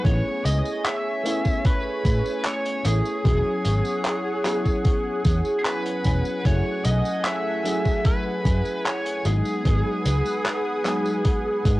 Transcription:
Already playing: analog synth pad G#5
0.04 fingered electric bass A1, fm electric piano A3 B3 C#4 E4 G#4, analog synth pad C#5, lead electric guitar C#5, kick, closed hi-hat, tambourine
0.45 fingered electric bass C#2, lead electric guitar D#5, closed hi-hat, tambourine
0.65 tambourine
0.85 lead electric guitar E5, clap, closed hi-hat, tambourine
1.23 fm electric piano A3 B3 C#4 E4 G#4, closed hi-hat, tambourine
1.45 kick, tambourine
1.65 lead electric guitar B4, kick, closed hi-hat, tambourine
2.05 fingered electric bass A2, kick, closed hi-hat, tambourine
2.26 tambourine
2.45 lead electric guitar C#5, clap, closed hi-hat, tambourine
2.66 closed hi-hat
2.84 fingered electric bass A1, fm electric piano A3 B3 C#4 E4 G#4, lead electric guitar G#4, closed hi-hat, tambourine
3.05 tambourine
3.24 fingered electric bass E1, fm electric piano F#3 B3 C#4 E4 G#4, analog synth pad C#5 F#5, kick, closed hi-hat, tambourine
3.65 fingered electric bass G#1, closed hi-hat, tambourine
3.85 tambourine
4.04 clap, closed hi-hat, tambourine
4.44 fm electric piano F#3 B3 C#4 E4 G#4, clap, closed hi-hat, tambourine
4.66 kick, tambourine
4.85 kick, closed hi-hat, tambourine
5.25 fingered electric bass E2, kick, closed hi-hat, tambourine
5.45 tambourine
5.65 lead electric guitar B4, clap, closed hi-hat, tambourine
5.86 closed hi-hat
6.04 fingered electric bass E1, fm electric piano F#3 B3 C#4 E4 G#4, kick, closed hi-hat, tambourine
6.25 tambourine
6.43 fingered electric bass F#1, fm electric piano F#3 A3 C#4 E4 G#4, analog synth pad A3, lead electric guitar C#5, kick, closed hi-hat, tambourine
6.85 fingered electric bass B1, lead electric guitar D#5, closed hi-hat, tambourine
7.05 tambourine
7.25 lead electric guitar E5, clap, closed hi-hat, tambourine
7.64 fm electric piano F#3 A3 C#4 E4 G#4, closed hi-hat, tambourine
7.85 kick, tambourine
8.05 lead electric guitar B4, kick, closed hi-hat, tambourine
8.45 fingered electric bass F#2, kick, closed hi-hat, tambourine
8.65 tambourine
8.85 lead electric guitar C#5, clap, closed hi-hat, tambourine
9.06 closed hi-hat
9.25 fingered electric bass G#1, fm electric piano F#3 G#3 B3 D#4 G#4, lead electric guitar G#4, analog synth pad B4 F#5 D#6, closed hi-hat, tambourine
9.45 tambourine
9.64 fingered electric bass G#1, fm electric piano F#3 G#3 B3 D#4 G#4, kick, closed hi-hat, tambourine
10.05 fingered electric bass C#2, closed hi-hat, tambourine
10.25 tambourine
10.45 clap, closed hi-hat, tambourine
10.84 fm electric piano F#3 G#3 B3 D#4 G#4, clap, closed hi-hat, tambourine
11.06 tambourine
11.25 kick, closed hi-hat, tambourine
11.65 fingered electric bass G#2, kick, closed hi-hat, tambourine

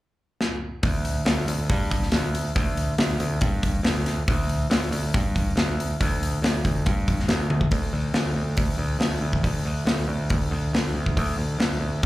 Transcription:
0.41 snare
0.83 picked electric bass D2, kick, open hi-hat
1.05 open hi-hat
1.25 picked electric bass D2, snare, open hi-hat
1.48 picked electric bass D2, open hi-hat
1.70 picked electric bass G2, kick, open hi-hat
1.91 kick, open hi-hat
2.02 snare
2.12 picked electric bass D2, snare, open hi-hat
2.35 open hi-hat
2.56 picked electric bass D2, kick, open hi-hat
2.77 open hi-hat
2.98 picked electric bass D2, snare, open hi-hat
3.19 picked electric bass D2, open hi-hat
3.41 picked electric bass G2, kick, open hi-hat
3.63 kick, open hi-hat
3.83 picked electric bass D2, snare, open hi-hat
4.06 snare, open hi-hat
4.28 picked electric bass D2, kick, open hi-hat
4.49 open hi-hat
4.70 picked electric bass D2, snare, open hi-hat
4.91 picked electric bass D2, open hi-hat
5.14 picked electric bass G2, kick, open hi-hat
5.36 kick, open hi-hat
5.56 picked electric bass D2, snare, open hi-hat
5.80 open hi-hat
6.00 picked electric bass D2, kick, open hi-hat
6.23 open hi-hat
6.42 picked electric bass D2, snare, open hi-hat
6.65 picked electric bass D2, kick, open hi-hat
6.86 picked electric bass G2, kick, open hi-hat
7.08 kick, open hi-hat
7.19 snare
7.28 picked electric bass D2, snare, open hi-hat
7.50 high tom
7.61 kick
7.71 picked electric bass D2, kick, open hi-hat
7.93 picked electric bass D2
8.14 picked electric bass D2, snare, open hi-hat
8.36 picked electric bass D2
8.57 picked electric bass D2, kick, open hi-hat
8.78 picked electric bass D2
8.99 picked electric bass D2, snare, open hi-hat
9.21 picked electric bass D2
9.33 kick
9.43 picked electric bass D2, kick, open hi-hat
9.65 picked electric bass D2
9.85 picked electric bass D2, snare, open hi-hat
10.08 picked electric bass D2
10.30 picked electric bass D2, kick, open hi-hat
10.51 picked electric bass D2
10.73 picked electric bass D2, snare, open hi-hat
10.94 picked electric bass D2
11.06 kick
11.17 picked electric bass D2, kick, open hi-hat
11.38 picked electric bass D2
11.59 picked electric bass D2, snare, open hi-hat
11.80 picked electric bass D2

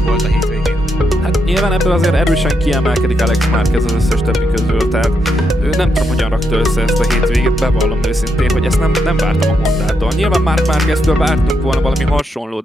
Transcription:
Already playing: 808-style bass D#1, tine electric piano D#3 F#3, analog synth pad D#3 D#4 F#4 A#5
0.08 synth pluck F#4
0.20 closed hi-hat
0.31 808-style bass D#1, kick
0.42 tine electric piano D#3, synth pluck G#4, closed hi-hat
0.65 808-style bass D#1, tine electric piano D#3, synth pluck A#4, kick, closed hi-hat
0.88 808-style bass F1, tine electric piano D#3, closed hi-hat
1.00 808-style bass D#2, synth pluck G#4, kick
1.11 tine electric piano F#3, synth pluck F#4, closed hi-hat
1.23 808-style bass A#1
1.34 808-style bass D#1, synth pluck G#4, kick, closed hi-hat
1.58 synth pluck A#4, clap, closed hi-hat
1.80 tine electric piano D#3, synth pluck B4, closed hi-hat
1.92 808-style bass F#2
2.04 synth pluck C#5, closed hi-hat
2.15 808-style bass D#1, kick
2.27 tine electric piano D#3, synth pluck D#5, open hi-hat
2.50 808-style bass B1, tine electric piano D#3, analog synth pad B3 D#4, synth pluck B4, kick, closed hi-hat
2.73 tine electric piano D#3, closed hi-hat
2.85 synth pluck G#4
2.96 808-style bass B1, tine electric piano F#3, synth pluck F#4, closed hi-hat
3.19 synth pluck B4, closed hi-hat
3.27 closed hi-hat
3.35 closed hi-hat
3.42 tine electric piano D#3, clap, closed hi-hat
3.54 synth pluck A#4
3.65 808-style bass B1, tine electric piano D#3, kick, closed hi-hat
3.77 synth pluck F#4
3.89 closed hi-hat
4.00 808-style bass B1, kick
4.11 tine electric piano D#3, synth pluck G#4, closed hi-hat
4.34 808-style bass B1, tine electric piano D#3, synth pluck A#4, kick, closed hi-hat
4.57 tine electric piano D#3, closed hi-hat
4.69 808-style bass B1, synth pluck G#4, kick
4.80 tine electric piano F#3, synth pluck F#4, closed hi-hat
5.04 808-style bass B1, synth pluck G#4, kick, closed hi-hat
5.27 tine electric piano D#3, synth pluck A#4, clap, closed hi-hat
5.38 808-style bass F#2, cross-stick
5.50 808-style bass B1, synth pluck B4, kick, closed hi-hat
5.73 synth pluck C#5, closed hi-hat
5.85 808-style bass B1, kick
5.96 tine electric piano D#3, synth pluck D#5, open hi-hat
6.19 808-style bass D#1, tine electric piano D#3, analog synth pad D#3 F#4 A#5, synth pluck A#4, kick, closed hi-hat
6.42 tine electric piano D#3, closed hi-hat
6.54 synth pluck G#4
6.65 808-style bass D#1, tine electric piano F#3, synth pluck F#4, closed hi-hat
6.89 synth pluck B4, closed hi-hat
6.96 closed hi-hat
7.04 closed hi-hat
7.11 tine electric piano D#3, clap, closed hi-hat
7.23 synth pluck A#4
7.35 808-style bass D#1, tine electric piano D#3, kick, closed hi-hat
7.46 synth pluck F#4
7.58 closed hi-hat
7.69 808-style bass D#1, kick
7.81 tine electric piano D#3, synth pluck G#4, closed hi-hat
8.04 808-style bass D#1, tine electric piano D#3, analog synth pad G#4, synth pluck A#4, kick, closed hi-hat
8.27 808-style bass F1, tine electric piano D#3, closed hi-hat
8.39 808-style bass D#2, synth pluck G#4, kick
8.50 tine electric piano F#3, synth pluck F#4, closed hi-hat
8.62 808-style bass A#1
8.73 808-style bass D#1, synth pluck G#4, kick, closed hi-hat
8.96 tine electric piano D#3, synth pluck A#4, clap, closed hi-hat
9.19 tine electric piano D#3, synth pluck B4, closed hi-hat
9.31 808-style bass F#2
9.42 synth pluck C#5, closed hi-hat
9.54 808-style bass D#1, kick
9.65 tine electric piano D#3, synth pluck D#5, open hi-hat
9.88 808-style bass B1, tine electric piano D#3, analog synth pad B3 F#4, synth pluck B4, kick, closed hi-hat
10.12 tine electric piano D#3, closed hi-hat
10.24 synth pluck G#4
10.35 808-style bass B1, tine electric piano F#3, synth pluck F#4, closed hi-hat
10.58 synth pluck B4, closed hi-hat
10.65 closed hi-hat
10.73 closed hi-hat
10.81 tine electric piano D#3, clap, closed hi-hat
10.93 synth pluck A#4
11.04 808-style bass B1, tine electric piano D#3, kick, closed hi-hat
11.16 synth pluck F#4
11.27 closed hi-hat
11.39 808-style bass B1, kick
11.50 tine electric piano D#3, synth pluck G#4, closed hi-hat
11.73 808-style bass B1, tine electric piano D#3, analog synth pad F4, synth pluck A#4, kick, closed hi-hat
11.96 tine electric piano D#3, closed hi-hat
12.08 808-style bass B1, synth pluck G#4, kick
12.19 synth pluck F#4

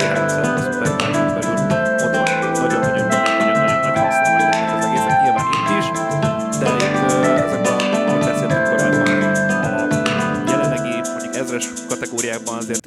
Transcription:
Already playing: sub bass G1, analog synth pad G3 D4 A4 D5, kora A3 B3 E4
0.00 clarinet B4, finger snap, shaker
0.15 kora E4, shaker
0.29 shaker
0.43 sub bass B1, kora B3, shaker
0.57 clarinet B4, kick, shaker
0.65 clarinet C5
0.72 sub bass D1, clarinet B4, shaker
0.85 sub bass G1, kora A4, clarinet D5, kick, shaker
1.00 finger snap, high bongo, low conga, shaker
1.14 kora E4, shaker
1.28 sub bass B1, kick, shaker
1.42 kora E4, high conga, shaker
1.57 sub bass D2, high bongo, high conga, shaker
1.70 sub bass A1, analog synth pad A3 E4 A4 C5, kora A3, clarinet C5, kick, shaker
1.85 shaker
1.98 sub bass A1, shaker
2.13 kora C4, high bongo, shaker
2.26 clarinet B4, finger snap, shaker
2.42 kora G4, shaker
2.54 clarinet B4, shaker
2.70 sub bass C2, kora A4, shaker
2.81 clarinet C5, kick, shaker
2.97 low conga, shaker
3.09 kora C4, clarinet E5, shaker
3.26 finger snap, shaker
3.40 kora A3, shaker
3.55 kora C4, high conga, shaker
3.68 sub bass E1, kora A3, kick, shaker
3.83 high conga, shaker
3.95 sub bass A1, kora E4, clarinet G5, kick, shaker
4.04 clarinet A5
4.09 clarinet G5, shaker
4.24 sub bass A1, shaker
4.39 kora E4, high bongo, shaker
4.51 clarinet A5, finger snap, shaker
4.67 kora E4, shaker
4.80 clarinet A5, shaker
4.95 sub bass C2, kora C4, shaker
5.09 clarinet G5, kick, shaker
5.25 sub bass E1, shaker
5.37 kora A4, clarinet C6, kick, shaker
5.53 sub bass A1, finger snap, high bongo, low conga, shaker
5.66 kora E4, shaker
5.81 kick, shaker
5.94 kora E4, shaker
6.09 sub bass G1, high bongo, high conga, shaker
6.22 sub bass G1, analog synth pad G3 D4 A4 D5, kora A3, kick, shaker
6.40 shaker
6.51 sub bass G1, shaker
6.65 kora B3, high bongo, shaker
6.80 clarinet D5, finger snap, shaker
6.94 kora G4, shaker
7.10 shaker
7.23 sub bass B1, kora A4, clarinet E5, shaker
7.36 clarinet D5, kick, shaker
7.52 low conga, shaker
7.64 kora B3, clarinet D5, shaker
7.80 finger snap, shaker
7.93 kora A3, shaker
8.07 kora B3, high conga, shaker
8.21 sub bass D1, kora A3, kick, shaker
8.36 high conga, shaker
8.50 sub bass G1, kora E4, clarinet C5, kick, shaker
8.66 shaker
8.78 sub bass G1, high conga, shaker
8.93 kora E4, high bongo, low conga, shaker
9.06 finger snap, shaker
9.21 kora E4, shaker
9.36 shaker
9.49 sub bass B1, kora B3, shaker
9.63 clarinet B4, kick, shaker
9.78 sub bass D1, high bongo, shaker
9.91 sub bass G1, kora A3, kick, shaker
10.05 kora B3, finger snap, high bongo, low conga, shaker
10.18 kora B3, shaker
10.34 sub bass B1, kick, shaker
10.47 kora E4, high conga, shaker
10.62 sub bass D2, high bongo, high conga, shaker
10.76 analog synth pad A3 E4 B4 C5, shaker
10.92 shaker
11.05 shaker
11.20 shaker
11.33 shaker
11.48 shaker
11.62 shaker
11.77 shaker
11.90 shaker
12.05 shaker
12.18 shaker
12.33 shaker
12.47 shaker
12.61 shaker
12.75 shaker

